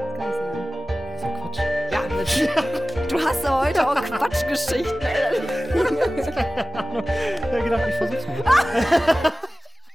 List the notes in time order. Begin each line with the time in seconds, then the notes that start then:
Already playing: G2 A#3 D4 G4 C5
0.02 A#4 D5 A#5
0.18 D3 G4 A#4 D5 G5 A#5
0.52 A#3 D4 G4 A#4 D5 G5 A#5
0.72 A#4 D5 A#5
0.88 G2 G4 A#4 D5 G5 A#5, bombo low
1.21 A#3 D4 G4 A#4 D5 G5 A#5
1.41 A#4 D5 A#5
1.57 D3 G4 A#4 D5 G5 A#5, bombo low
1.91 A#3 D4 G4 A#4 C5 D5 G5 A#5, bombo rim, bombo low
2.09 A#4 D5 A#5, bombo low
2.26 A#2 A#4 D5 F5, bombo low
2.61 A#3 D4 F4 A#4 C5 D5 F5
2.80 D5 F5
2.95 F2 A#4 D5 F5, bombo low
3.30 A#3 D4 F4 A#4 D5 F5, bombo rim, bombo low
3.46 D5 F5, bombo low
3.64 F2 A4 C5 F5, bombo low
3.99 A3 C4 F4 A4 C5 F5
4.18 C5 F5
4.31 C3 A4 D5, bombo low
4.36 C5 F5
4.67 A3 C4 F4 A4 C5 F5, bombo rim, bombo low
4.83 A4 F5, bombo low
4.88 C5
5.00 D3 A4 D5, bombo low
5.05 F5 F#5
5.14 D5
5.34 A3 C5
5.38 D4 F#4 A4 D5 F#5
5.47 C5
5.54 D5 F#5
5.67 A2 A4, bombo low
5.72 D5 F#5
6.05 A3 D4 F#4 A4 D5 F#5, bombo rim, bombo low
6.22 D5 F#5, bombo low
6.39 G2 G4 A#4 D5 G5 A#5, bombo low
6.74 A#3 D4 G4 A#4 D5 G5 A#5
6.90 A#4 D5 A#5
7.07 D3 G4 A#4 D5 G5 A#5, bombo low
7.42 A#3 D4 G4 A#4 C5 D5 G5 A#5, bombo rim, bombo low
7.59 A#4 D5 A#5, bombo low
7.75 A#2 A#4 D5 F5, bombo low
8.10 A#3 D4 F4 A#4 C5 D5 F5
8.28 D5 F5
8.43 F2 A#4 D5 F5, bombo low
8.78 A#3 D4 F4 A#4 D5 F5, bombo rim, bombo low
8.95 D5 F5, bombo low
9.13 F2 A4 C5 F5, bombo low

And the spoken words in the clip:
Das kann nicht sein. Ja, ist doch Quatsch. Ja, natürlich. Du hast aber heute auch Quatschgeschichten, ey. Keine Ahnung. Ich gedacht, ich versuch's mal.